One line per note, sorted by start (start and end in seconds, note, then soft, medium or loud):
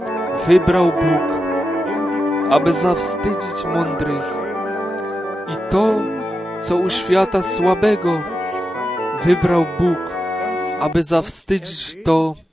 0.05 1.81 F#2 medium
0.05 0.26 A3 medium
0.05 0.19 F#4 medium
0.05 0.19 C#5 medium
0.05 0.19 A5 medium
0.17 0.29 A4 medium
0.17 0.30 A4 medium
0.17 0.31 F#5 medium
0.27 0.38 C#4 medium
0.27 0.41 F#4 medium
0.27 0.41 C#5 medium
0.27 0.42 A5 medium
0.39 0.50 A4 medium
0.39 0.52 F#5 soft
0.49 0.60 E4 medium
0.49 0.64 F#4 medium
0.49 0.64 C#5 medium
0.49 0.65 A5 medium
0.62 0.75 A4 medium
0.62 0.76 A4 medium
0.62 0.77 F#5 medium
0.73 0.83 F#4 loud
0.73 0.86 F#4 medium
0.73 0.86 C#5 medium
0.73 0.88 A5 medium
0.85 0.95 A4 medium
0.85 0.97 F#5 medium
0.95 1.16 E4 loud
0.95 1.08 F#4 medium
0.95 1.10 C#5 medium
0.95 1.09 A5 medium
1.07 1.20 A4 medium
1.07 1.21 F#5 medium
1.17 1.39 D4 medium
1.17 1.30 F#4 medium
1.17 1.31 C#5 medium
1.17 1.32 A5 medium
1.29 1.39 A4 medium
1.29 1.40 A4 medium
1.29 1.40 F#5 medium
1.40 1.64 C#4 loud
1.40 1.53 F#4 medium
1.40 1.54 C#5 medium
1.40 1.53 A5 medium
1.52 1.64 A4 medium
1.52 1.65 A4 medium
1.52 1.65 F#5 medium
1.62 1.86 E4 loud
1.62 1.74 F#4 medium
1.62 1.77 C#5 medium
1.62 1.76 A5 medium
1.73 1.83 A4 medium
1.73 1.85 A4 medium
1.73 1.85 F#5 medium
1.84 3.59 G2 medium
1.84 1.97 D4 medium
1.84 2.52 D4 medium
1.84 1.99 B4 medium
1.84 1.98 G5 medium
1.96 2.09 G4 medium
1.96 2.09 D5 medium
2.07 2.20 D4 medium
2.07 2.21 B4 medium
2.07 2.21 G5 medium
2.18 2.29 G4 medium
2.18 2.29 D5 soft
2.18 2.30 D5 medium
2.29 2.43 D4 medium
2.29 2.44 B4 medium
2.29 2.42 G5 medium
2.41 2.53 G4 medium
2.41 2.52 D5 medium
2.41 2.55 D5 medium
2.51 2.75 C#4 loud
2.51 2.64 D4 medium
2.51 2.64 B4 medium
2.51 2.63 G5 medium
2.62 2.73 G4 medium
2.62 2.72 D5 medium
2.62 2.73 D5 soft
2.73 3.35 B3 medium
2.73 2.85 D4 medium
2.73 2.87 B4 medium
2.73 2.86 G5 medium
2.84 2.97 G4 medium
2.84 2.97 D5 medium
2.84 2.99 D5 medium
2.95 3.09 D4 medium
2.95 3.09 B4 medium
2.95 3.09 G5 medium
3.07 3.18 G4 soft
3.07 3.18 D5 soft
3.07 3.17 D5 medium
3.18 3.31 D4 medium
3.18 3.31 B4 medium
3.18 3.32 G5 medium
3.30 3.42 G4 medium
3.30 3.42 D5 medium
3.40 3.54 D4 medium
3.40 3.54 B4 medium
3.40 3.54 G5 soft
3.52 3.63 G4 medium
3.52 3.63 D5 medium
3.52 3.63 D5 soft
3.63 4.54 F#2 medium
3.63 3.84 A3 medium
3.63 3.76 F#4 medium
3.63 3.76 D5 medium
3.63 3.76 F#5 medium
3.74 3.88 A4 soft
3.74 3.88 D5 soft
3.74 3.87 F#5 medium
3.85 3.95 C#4 medium
3.85 3.98 F#4 medium
3.85 4.00 D5 medium
3.85 3.99 F#5 medium
3.97 4.08 A4 soft
3.97 4.07 D5 soft
3.97 4.09 F#5 soft
4.08 4.18 B3 medium
4.08 4.21 F#4 medium
4.08 4.22 D5 medium
4.08 4.21 F#5 soft
4.19 4.32 A4 soft
4.19 4.31 D5 soft
4.19 4.34 F#5 soft
4.30 4.41 A3 medium
4.30 4.42 F#4 soft
4.30 4.46 D5 soft
4.30 4.42 F#5 soft
4.41 4.53 A4 soft
4.41 4.52 D5 soft
4.41 4.53 F#5 soft
4.52 5.47 G2 medium
4.52 4.77 G3 medium
4.52 4.67 G4 medium
4.52 4.68 D5 soft
4.52 4.65 G5 medium
4.64 4.78 B4 soft
4.64 4.76 D5 soft
4.64 4.80 G5 soft
4.75 5.00 A3 medium
4.75 4.90 G4 soft
4.75 4.91 D5 soft
4.75 4.87 G5 soft
4.86 4.99 B4 soft
4.86 4.97 D5 soft
4.86 5.00 G5 soft
4.98 5.22 G3 medium
4.98 5.12 G4 soft
4.98 5.14 D5 soft
4.98 5.13 G5 soft
5.11 5.23 B4 soft
5.11 5.23 D5 soft
5.11 5.24 G5 soft
5.22 5.34 F#3 medium
5.22 5.36 G4 soft
5.22 5.36 D5 soft
5.22 5.37 G5 soft
5.34 5.46 B4 soft
5.34 5.47 D5 soft
5.34 5.45 G5 soft
5.46 7.11 A2 medium
5.46 5.96 F#3 medium
5.46 5.61 E4 soft
5.46 5.60 A4 soft
5.46 5.60 E5 soft
5.58 5.73 E4 soft
5.58 5.72 A4 soft
5.58 5.72 C#5 soft
5.70 5.84 E4 soft
5.70 5.85 A4 soft
5.70 5.85 E5 soft
5.82 5.95 E4 soft
5.82 5.94 A4 soft
5.82 5.94 C#5 soft
5.95 6.90 E3 soft
5.95 6.08 E4 soft
5.95 6.10 A4 soft
5.95 6.20 A5 medium
6.06 6.22 E4 soft
6.06 6.20 A4 soft
6.18 6.33 E4 soft
6.18 6.33 A4 soft
6.18 6.31 G5 medium
6.32 6.43 E4 soft
6.32 6.43 A4 soft
6.32 6.37 F#5 soft
6.42 6.57 E4 soft
6.42 6.58 A4 soft
6.42 6.69 E5 medium
6.56 6.70 E4 soft
6.56 6.69 A4 soft
6.67 6.81 E4 soft
6.67 6.81 A4 soft
6.67 6.90 A5 soft
6.80 6.91 E4 soft
6.80 6.90 A4 soft
6.91 7.04 E4 soft
6.91 7.05 A4 soft
6.91 7.17 G5 soft
7.03 7.17 E4 soft
7.03 7.17 A4 soft
7.15 7.27 E4 soft
7.15 7.28 A4 soft
7.15 7.39 A5 soft
7.26 7.38 E4 soft
7.26 7.38 A4 soft
7.38 7.60 A2 medium
7.38 7.60 A4 soft
7.38 7.49 A4 medium
7.38 7.64 A5 medium
7.61 7.83 G2 soft
7.61 7.86 G4 soft
7.61 7.71 G4 soft
7.61 7.83 G5 medium
7.84 8.07 F#2 medium
7.84 8.07 F#4 medium
7.84 8.08 F#4 soft
7.84 7.90 F#5 medium
8.06 8.30 G2 soft
8.06 8.31 G4 soft
8.06 8.29 G4 soft
8.06 8.14 G5 medium
8.29 8.51 F#2 medium
8.29 8.40 F#4 medium
8.29 8.51 F#4 medium
8.29 8.71 A4 medium
8.29 8.53 F#5 medium
8.52 8.74 F#2 soft
8.52 8.73 F#4 medium
8.52 8.76 F#4 medium
8.52 8.59 F#5 soft
8.74 8.97 B2 medium
8.74 9.19 F#4 soft
8.74 8.96 B4 medium
8.74 9.00 B4 medium
8.74 9.01 B5 medium
8.97 9.07 A2 soft
8.97 9.20 A4 soft
8.97 9.19 A4 soft
8.97 9.22 A5 medium
9.18 9.30 G2 medium
9.18 9.63 E4 soft
9.18 9.43 G4 medium
9.18 9.42 G4 soft
9.18 9.45 G5 medium
9.42 9.89 F#2 soft
9.42 9.88 F#4 medium
9.42 9.89 F#4 medium
9.42 9.69 F#5 medium
9.64 10.09 A4 soft
9.87 10.10 E2 soft
9.87 10.09 E4 soft
9.87 10.10 E4 soft
9.87 9.95 E5 medium
10.09 10.93 F#2 medium
10.09 10.93 F#4 medium
10.09 10.54 F#4 medium
10.09 10.93 F#4 medium
10.09 10.93 F#5 medium
10.54 10.93 D4 soft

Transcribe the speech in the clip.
wybrał Bóg, aby zawstydzić mądrych, i to, co u świata słabego wybrał Bóg, aby zawstydzić to,